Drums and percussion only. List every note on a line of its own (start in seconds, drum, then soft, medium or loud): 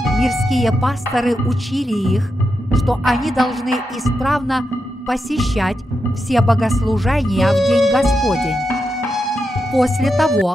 0.05 taiko medium
0.05 taiko low-mid medium
0.05 taiko mid medium
0.05 taiko high medium
0.05 high woodblock soft
0.39 taiko low-mid medium
0.39 taiko mid medium
0.58 taiko low-mid medium
0.58 taiko mid medium
0.58 taiko high soft
0.72 taiko low-mid medium
0.72 taiko mid medium
0.72 taiko high medium
0.72 high woodblock soft
1.06 taiko rim medium
1.06 high woodblock soft
1.25 taiko high soft
1.25 high woodblock soft
1.38 taiko low-mid medium
1.38 taiko mid medium
1.38 taiko high medium
1.38 high woodblock soft
1.92 taiko high medium
1.92 high woodblock soft
2.05 taiko low-mid medium
2.05 taiko mid loud
2.05 taiko high medium
2.05 high woodblock soft
2.39 taiko low-mid medium
2.39 taiko mid medium
2.39 high woodblock soft
2.59 taiko high medium
2.72 taiko loud
2.72 taiko low-mid loud
2.72 taiko mid medium
2.72 taiko high medium
2.72 high woodblock soft
3.06 taiko rim medium
3.24 taiko high soft
3.39 taiko rim medium
3.39 taiko high medium
3.39 high woodblock soft
3.72 taiko rim medium
3.72 high woodblock soft
3.92 taiko high soft
3.92 high woodblock soft
4.05 taiko medium
4.05 taiko low-mid medium
4.05 taiko mid medium
4.05 taiko high medium
4.05 high woodblock soft
4.58 taiko high medium
4.58 high woodblock soft
4.71 taiko high medium
4.71 high woodblock soft
5.06 high woodblock soft
5.24 taiko high soft
5.38 taiko medium
5.38 taiko low-mid loud
5.38 taiko mid loud
5.38 taiko high medium
5.38 high woodblock medium
5.91 taiko low-mid medium
5.91 taiko mid medium
5.91 taiko high soft
6.04 taiko low-mid medium
6.04 taiko mid medium
6.04 taiko high medium
6.04 high woodblock soft
6.38 taiko low-mid loud
6.38 taiko mid medium
6.38 high woodblock soft
6.58 taiko high medium
6.58 high woodblock soft
6.71 taiko medium
6.71 taiko low-mid medium
6.71 taiko mid medium
6.71 taiko high medium
6.71 high woodblock soft
6.91 taiko low-mid medium
6.91 taiko mid medium
7.04 taiko medium
7.04 taiko low-mid medium
7.04 taiko mid medium
7.24 taiko low-mid medium
7.24 taiko mid medium
7.24 taiko high medium
7.24 high woodblock soft
7.36 taiko low-mid medium
7.36 taiko mid loud
7.36 taiko high medium
7.36 high woodblock soft
7.71 high woodblock soft
7.90 taiko high medium
8.03 taiko loud
8.03 taiko high medium
8.03 high woodblock soft
8.23 taiko high soft
8.36 taiko high soft
8.57 taiko high soft
8.70 taiko rim medium
8.70 taiko high medium
8.70 high woodblock soft
9.03 taiko rim medium
9.03 taiko high soft
9.36 taiko high medium
9.36 high woodblock soft
9.55 taiko low-mid medium
9.55 taiko high soft
9.70 taiko high soft
9.88 taiko low-mid medium
9.88 taiko high soft
10.01 taiko low-mid medium
10.01 taiko high medium
10.01 high woodblock soft
10.22 taiko high soft
10.36 taiko high soft